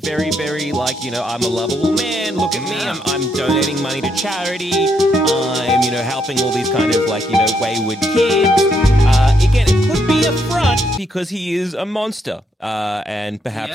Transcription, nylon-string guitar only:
\new Staff \with { instrumentName = "Nylon-string guitar" } { \time 4/4 \key gis \minor \tempo 4 = 109 gis'16 dis'16 b'16 r8 gis''16 r4 fis'8 gis'16 dis'16 b'16 r16 | r16 gis''16 r4 fis'8 gis'16 dis'16 b'16 r8 gis''16 r8 | r8 g'8 g'16 dis'16 ais'16 r8 g''16 r4 g'8 | g'16 dis'16 ais'16 r8 g''16 r4 dis'16 ais'16 g'16 g''16 g'16 dis'16 |
r16 gis''16 r4 fis'8 gis'16 dis'16 ais'16 r8 gis''16 r8 | }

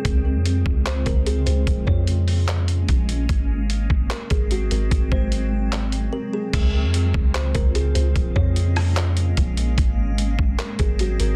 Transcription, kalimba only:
\new Staff \with { instrumentName = "Kalimba" } { \time 4/4 \key des \major \tempo 4 = 148 r2 c''8 bes'8 aes'8 c''8 | r8 des''8 r2. | r2 bes'8 aes'8 ges'8 bes'8 | r8 c''8 r2 bes'8 aes'8 |
r2 c''8 bes'8 aes'8 c''8 | r8 des''8 r2. | r2 bes'8 aes'8 ges'8 bes'8 | }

